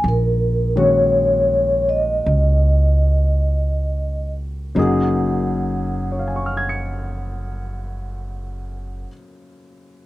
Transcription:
X:1
M:4/4
L:1/8
Q:"Swing" 1/4=45
K:F#
V:1 name="Vibraphone"
A c2 d4 z | f8 |]
V:2 name="Grand piano"
z8 | z2 [cegc'e'g'c'']6 |]
V:3 name="Grand piano"
z [D,G,A,CF]6- [D,G,A,CF] | [F,,F,A,DG]8 |]
V:4 name="Upright bass" clef=bass
A,,,4 C,,4 | F,,,8 |]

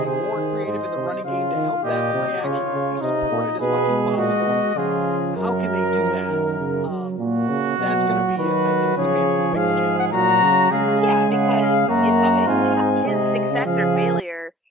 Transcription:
X:1
M:3/4
L:1/16
Q:1/4=102
K:Abmix
V:1 name="Cornet"
c4 e4 f4 | e4 d4 e4 | [K:F#] B4 d4 G4 | A8- A2 z2 |
z4 f4 B4 | c4 e3 f a4 | e2 g2 f2 e2 a4 | g4 d4 e2 g2 |]
V:2 name="Flugelhorn"
A4 c4 F4 | =G4 F4 E4 | [K:F#] G4 F4 E4 | A8- A2 z2 |
F8 F4 | G4 G4 F4 | G4 G4 F4 | E2 D2 G2 z2 G4 |]
V:3 name="Trombone" clef=bass
z12 | z12 | [K:F#] B,2 G,6 E,4 | F,2 F,2 E,2 D,2 C,2 F,2 |
A,4 F,4 F,4 | E,8 F,4 | G,8 A,4 | ^B,4 G,2 z2 C,4 |]
V:4 name="Euphonium" clef=bass
C,2 E,2 A,,2 C,2 D,2 E,2 | B,,2 C,2 D,2 D,2 C,2 B,,2 | [K:F#] B,,4 A,,2 B,,2 C,4 | F,,8- F,,2 z2 |
A,,2 C,2 B,,2 A,,2 D,4 | C,4 G,,4 A,,2 C,2 | C,4 C,4 F,,4 | G,,4 ^B,,3 C, E,4 |]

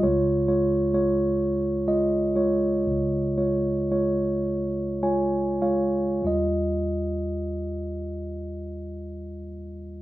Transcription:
X:1
M:6/8
L:1/8
Q:3/8=36
K:Ebmix
V:1 name="Tine electric piano"
[A,Fd] [A,Fd] [A,Fd]2 [A,Fe] [A,Fd]- | [A,Fd] [A,Fd] [A,Fd]2 [A,Fda] [A,Fdf] | [G,Fe]6 |]
V:2 name="Tine electric piano" clef=bass
[D,,D,]6 | [D,,D,]6 | E,,6 |]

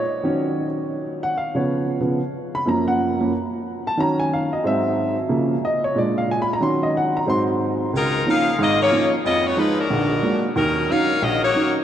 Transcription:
X:1
M:4/4
L:1/8
Q:"Swing" 1/4=183
K:Db
V:1 name="Saxophone section"
z8 | z8 | z8 | z8 |
z8 | z8 | [A,EFB]2 [EABf]2 [B,FAe] [B,FAd]2 z | [_CFAe] [CEGd] [A,EF_c] [A,=DGB]4 z |
[G,DEB]2 [EBdf]2 [DGBe] [B,EGd]2 z |]
V:2 name="Upright piano"
^c4 z3 g | f d3 z3 _c' | b g3 z3 =a | b a f e =e3 z |
z2 e d =d f (3a _c' b | c' e g b c' z3 | z8 | z8 |
z8 |]
V:3 name="Upright piano" clef=bass
z [E,G,D]6- [E,G,D] | z [D,F,_C]3 [D,F,C] z3 | [G,,F,B,]3 [G,,F,B,] z4 | [E,G,D]3 z [A,,G,C]3 z |
[D,F,B,] z3 [B,,A,=D]4 | [E,G,D]4 [A,,G,C]4 | D,,2 [F,B,DE] z [A,,,A,,]2 [F,B,DE] z | F,,2 [F,A,E] z [B,,,=D,]2 [^F,A,B,=D] z |
E,,2 [G,DE] z B,,,2 [G,DE] z |]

